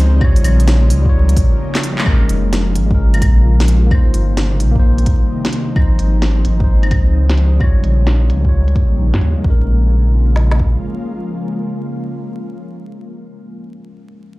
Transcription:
Already playing: C#2 C#3 F3 G#3 C4 D#4 C5
0.16 G3 F4
0.21 D#2 G3 A#3 C#5, kick, claves
0.36 open hi-hat
0.44 A#1, open hi-hat, claves
0.60 closed hi-hat
0.68 snare, closed hi-hat
0.90 C#2, open hi-hat
1.01 G3
1.06 F4 C#5, kick
1.29 closed hi-hat
1.37 A#1, kick, open hi-hat
1.75 clap, snare
1.83 open hi-hat
1.98 G#3, clap
2.06 A#1 C#3 F3 G#3 A#3 C#4 F4 A#4, kick, claves
2.29 F1, closed hi-hat
2.53 snare, closed hi-hat
2.75 G#1, closed hi-hat
2.87 G#3
2.91 C#4 A#4, kick
3.14 closed hi-hat, claves
3.22 A#1, kick, closed hi-hat, claves
3.60 snare
3.68 closed hi-hat
3.86 A#3
3.90 C2 C3 D#3 G3 A#3 D#4 C5, kick, claves
4.14 G1, closed hi-hat
4.37 snare, closed hi-hat
4.60 A#1, closed hi-hat
4.72 A#3 D#4
4.76 kick
4.80 C5
4.98 closed hi-hat
5.06 kick, closed hi-hat
5.45 snare
5.53 closed hi-hat
5.72 C#2 C#3 F3 C4 D#4, kick, claves
5.76 G#3 C5
5.99 G#1, closed hi-hat
6.22 snare, closed hi-hat
6.45 G#1, closed hi-hat
6.56 F3 D#4
6.60 C5, kick
6.83 closed hi-hat, claves
6.91 C#2, kick, closed hi-hat, claves
7.29 snare
7.37 closed hi-hat
7.56 G3 F4
7.60 D#2 G3 A#3 C#5, kick, claves
7.83 A#1, closed hi-hat
8.07 snare, closed hi-hat
8.29 C#2, closed hi-hat
8.41 G3
8.45 F4, kick
8.49 C#5
8.68 closed hi-hat
8.76 kick, closed hi-hat
8.99 A#1
9.14 G2, snare
9.21 D#2, closed hi-hat
9.38 G#3
9.44 A#1 C#3 F3 G#3 A#3 C#4 F4, kick
9.50 A#4
10.36 snare
10.51 snare
10.59 kick

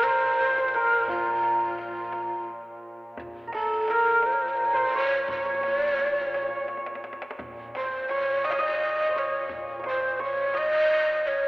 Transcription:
Already playing: A#2 A#4
0.03 C5, tombak tek
0.58 C5
0.68 C5
0.75 A#4
1.08 A#1 F4, tombak dum
1.43 tombak tek
1.78 tombak tek
2.12 tombak tek
3.17 A#1 A#2, tombak dum
3.47 A#4
3.53 A4, tombak tek
3.88 A#4, tombak tek
4.22 C5, tombak tek
4.33 C#5
4.42 C5
4.49 C#5
4.57 C5
4.65 C#5
4.73 C5
4.95 C#5
5.28 A#1 C#5, tombak dum
5.37 C#5
5.45 C#5
5.54 C#5
5.61 C#5, tombak tek
5.68 C#5
5.76 C#5 D5
5.84 C#5
5.91 C#5
5.99 C#5, tombak tek
6.06 C#5 D5
6.13 C#5
6.19 C#5
6.27 C#5
6.34 C#5, tombak tek
6.42 C#5
6.49 C#5
6.68 tombak tek
6.77 tombak ka
6.86 tombak tek
6.95 tombak ka
7.04 tombak tek
7.13 tombak ka
7.22 tombak tek
7.31 tombak ka
7.39 A#1 A#2, tombak dum
7.75 C5, tombak tek
8.09 C#5, tombak tek
8.44 D#5, tombak tek
8.49 C#5 D#5 F5
8.59 D#5
9.09 C5
9.16 C#5
9.49 A#1, tombak dum
9.79 C#5
9.84 C5, tombak tek
9.90 C5
10.19 C#5, tombak tek
10.24 C#5
10.54 D#5, tombak tek
11.27 C#5

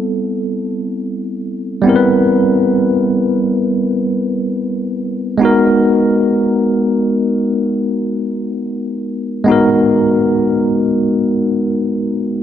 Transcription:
Already playing: G3 B3 C4 E4 A4
1.82 G3 B3 C4
1.87 E4 A#4
1.96 B4
5.38 G#3 B3 D#4
5.43 F#4 A#4
9.44 G#3 B3 D#4
9.50 F#4 A#4

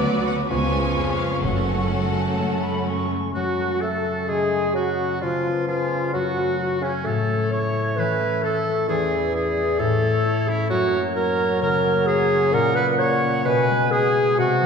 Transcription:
Already playing: D2 D3 F#3 B3 F#4 B4 D5 D6
0.06 B3
0.21 A3
0.26 F#5
0.35 B3
0.49 C#2 C#3 F3 G#3 B3 C#4 F4 B4 G#5 C#6
0.66 G#3
0.82 C#4
0.96 F2 B3
1.13 A3
1.19 F5
1.28 B3
1.42 F#1 F#2 F#3 A3 C#4 F#4 A4 F#5 C#6
1.61 C#3
1.76 C#4
1.92 A3 A5
2.08 G#3
2.24 A3
2.39 F#2 A3 F#4
2.55 C#3
2.63 B5
2.71 C#4
2.87 A3 C#6
3.03 G#3
3.19 A3
3.34 F#2 F#3 F#4
3.59 A3
3.81 A3 F#4 A4
4.05 C#4
4.28 C#3 G#3 G#4
4.52 A3
4.74 F#3 F#4
4.99 C#4
5.21 C#3 F3 F4
5.46 B3
5.68 F3 F4 G#4
5.92 D4
6.13 F#2 F#3 F#4
6.37 A3
6.61 F#4
6.81 C#3 C#4
7.04 A2 A3 A4 C#5
7.28 A3
7.50 E4 C#5
7.74 C#4
7.96 E3 B4
8.20 A3
8.43 E4 A4
8.66 C#4
8.88 E2 E3 G#4 D5
9.11 B3
9.34 E4 G#4
9.57 D4
9.79 A2 A3 A4 C#5
10.02 A3
10.25 E4
10.48 C#4 E4
10.70 F#2 F#3 F#4 C#5
10.93 A#3
11.15 F#4 A#4 C#5
11.39 C#4
11.61 C#3 A#4 C#5
11.85 A#3
12.06 F#4 G#4
12.30 C#4
12.52 A#2 A#4 F#5
12.75 A#3 B4
12.99 F#4 C#5 F#5
13.22 C#4
13.45 B2 B4 G#5
13.69 G#3
13.91 G#4 G#5
14.15 D#4
14.37 C3 F#4 F#5
14.61 F#3

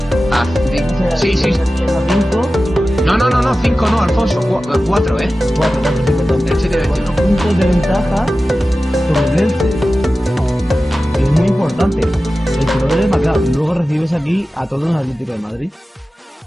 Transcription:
Already playing: E1 E3 B3 D4 G4
0.01 closed hi-hat
0.11 E1 G3 C5, kick, closed hi-hat
0.34 E2 E3, clap, closed hi-hat
0.44 closed hi-hat
0.55 E1 G3 C5, kick, closed hi-hat
0.67 closed hi-hat
0.78 B3 D5, closed hi-hat
0.89 closed hi-hat
1.00 E3
1.11 closed hi-hat
1.22 C2 C3 C4 G4, kick, closed hi-hat
1.33 closed hi-hat
1.43 C2 B4, kick, closed hi-hat
1.55 kick, closed hi-hat
1.66 C4, closed hi-hat
1.77 closed hi-hat
1.88 E3 C5, open hi-hat
2.10 C3 D5, clap, closed hi-hat
2.21 closed hi-hat
2.32 E2 E3 B4, closed hi-hat
2.43 closed hi-hat
2.54 B1 G3 A4, kick, closed hi-hat
2.65 closed hi-hat
2.76 C2 C3 G4, kick
2.87 closed hi-hat
2.98 B1 B2 F#3 B3 A4 B4, kick, closed hi-hat
3.10 closed hi-hat
3.20 B2 B4, closed hi-hat
3.31 B2, kick, closed hi-hat
3.42 B3, closed hi-hat
3.53 A1, closed hi-hat
3.64 D2 D3 C5, kick, closed hi-hat
3.86 B2, clap, closed hi-hat
3.97 closed hi-hat
4.08 B1 D3 C5, kick, closed hi-hat
4.20 closed hi-hat
4.30 B2 F#3 D5, closed hi-hat
4.42 closed hi-hat
4.53 B2
4.64 closed hi-hat
4.74 A1 A2 E3 A3 C4 G4 A4, kick, closed hi-hat
4.86 closed hi-hat
4.96 A1 A4, kick, closed hi-hat
5.08 kick, closed hi-hat
5.19 A3, closed hi-hat
5.30 closed hi-hat
5.41 C3 B4, closed hi-hat, open hi-hat
5.48 closed hi-hat
5.56 closed hi-hat
5.63 A2 C5, clap, closed hi-hat
5.74 closed hi-hat
5.85 C3 B4, clap, closed hi-hat
5.96 closed hi-hat
6.07 A1 E3 A4, kick, closed hi-hat
6.18 closed hi-hat
6.29 A1 A2 G4, kick
6.40 closed hi-hat
6.47 E1 E3 B3 D4 G4, kick, closed hi-hat
6.55 closed hi-hat
6.62 closed hi-hat
6.73 B4, closed hi-hat
6.84 E1, kick, closed hi-hat
6.95 D4, closed hi-hat
7.06 closed hi-hat
7.17 E1 G3 C5, kick, closed hi-hat
7.39 E2 E3, clap, closed hi-hat
7.50 closed hi-hat
7.61 E1 G3 C5, kick, closed hi-hat
7.73 closed hi-hat
7.83 B3 D5, closed hi-hat
7.95 closed hi-hat
8.06 E3
8.17 closed hi-hat
8.28 C2 C3 C4 G4, kick, closed hi-hat
8.39 closed hi-hat
8.49 C2 B4, kick, closed hi-hat
8.61 kick, closed hi-hat
8.72 C4, closed hi-hat
8.83 closed hi-hat
8.94 E3 C5, open hi-hat
9.16 C3 D5, clap, closed hi-hat
9.27 closed hi-hat
9.38 E2 E3 B4, closed hi-hat
9.49 closed hi-hat
9.60 B1 G3 A4, kick, closed hi-hat
9.71 closed hi-hat
9.82 C2 C3 G4, kick
9.93 closed hi-hat
10.04 B1 B2 F#3 B3 A4 B4, kick, closed hi-hat
10.15 closed hi-hat
10.26 B2 B4, closed hi-hat
10.37 B2, kick, closed hi-hat
10.48 B3, closed hi-hat
10.59 A1, closed hi-hat
10.70 D2 D3 C5, kick, closed hi-hat
10.92 B2, clap, closed hi-hat
11.03 closed hi-hat
11.14 B1 D3 C5, kick, closed hi-hat
11.26 closed hi-hat
11.36 B2 F#3 D5, closed hi-hat
11.48 closed hi-hat
11.59 B2
11.70 closed hi-hat
11.80 A1 A2 E3 A3 C4 G4 A4, kick, closed hi-hat
11.92 closed hi-hat
12.02 A1 A4, kick, closed hi-hat
12.14 kick, closed hi-hat
12.25 A3, closed hi-hat
12.36 closed hi-hat
12.47 C3 B4, closed hi-hat, open hi-hat
12.54 closed hi-hat
12.61 closed hi-hat
12.69 A2 C5, clap, closed hi-hat
12.80 closed hi-hat
12.91 C3 B4, clap, closed hi-hat
13.02 closed hi-hat
13.13 A1 E3 A4, kick, closed hi-hat
13.24 closed hi-hat
13.35 A1 A2 G4, kick
13.46 closed hi-hat
13.53 closed hi-hat

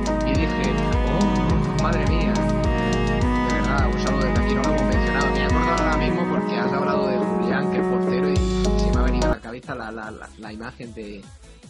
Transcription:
Already playing: G#1 B2 D#3 F#3 G#3 B3 F#4
0.06 D#4, closed hi-hat
0.21 closed hi-hat
0.35 F#3 A#3, kick, closed hi-hat
0.50 closed hi-hat
0.64 G#3, closed hi-hat
0.78 closed hi-hat
0.92 B3, kick, closed hi-hat
1.07 closed hi-hat
1.21 D#4, closed hi-hat
1.36 closed hi-hat
1.50 F#3 G#3, kick, closed hi-hat
1.64 closed hi-hat
1.79 G#3, closed hi-hat
1.93 closed hi-hat
2.07 B3, kick, closed hi-hat
2.21 closed hi-hat
2.35 D#4, closed hi-hat
2.49 closed hi-hat
2.64 F#3 A#3, kick, closed hi-hat
2.78 closed hi-hat
2.93 G#3, closed hi-hat
3.07 closed hi-hat
3.21 B3, kick, closed hi-hat
3.36 closed hi-hat
3.50 D#4, closed hi-hat
3.64 closed hi-hat
3.78 F#3 G#3, kick, closed hi-hat
3.93 closed hi-hat
4.07 G#3, closed hi-hat
4.21 closed hi-hat
4.35 B3, kick, closed hi-hat
4.50 closed hi-hat
4.64 D#4, closed hi-hat
4.78 closed hi-hat
4.92 F#3 A#3, kick, closed hi-hat
5.07 closed hi-hat
5.21 G#3, closed hi-hat
5.35 closed hi-hat
5.50 B3, kick, closed hi-hat
5.64 closed hi-hat
5.78 D#4, closed hi-hat
5.93 closed hi-hat
6.07 F#3
6.36 G#3
6.65 F#3
6.93 G#3
7.22 F#3
7.50 F#3
7.78 F#3
8.07 F#3
8.35 G#1 D#3 F#3 G#3 B3 F#4, kick, closed hi-hat, crash
8.50 closed hi-hat
8.65 G#3, closed hi-hat
8.79 closed hi-hat
8.93 B3, kick, closed hi-hat
9.08 closed hi-hat
9.22 D#4, closed hi-hat

